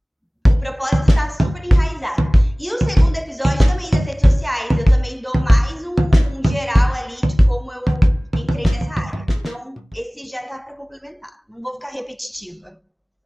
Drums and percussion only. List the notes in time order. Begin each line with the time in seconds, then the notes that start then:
0.45 kick, floor tom
0.92 floor tom
1.08 kick, snare
1.40 floor tom, mid tom
1.71 kick, floor tom
2.18 floor tom
2.34 kick
2.81 floor tom
2.97 kick, floor tom
3.45 floor tom
3.60 kick, snare
3.93 floor tom, mid tom
4.24 kick, floor tom
4.70 floor tom
4.87 kick
5.34 floor tom
5.50 kick, floor tom
5.98 floor tom
6.13 kick, snare
6.45 floor tom, mid tom
6.76 kick, floor tom
7.23 floor tom
7.39 kick
7.87 floor tom
8.02 kick, floor tom
8.33 floor tom
8.49 floor tom
8.65 kick, snare, mid tom
8.81 floor tom
8.97 floor tom, mid tom
9.13 mid tom
9.28 kick, snare
9.45 snare
9.76 high tom
9.92 kick, mid tom
10.23 floor tom
10.40 floor tom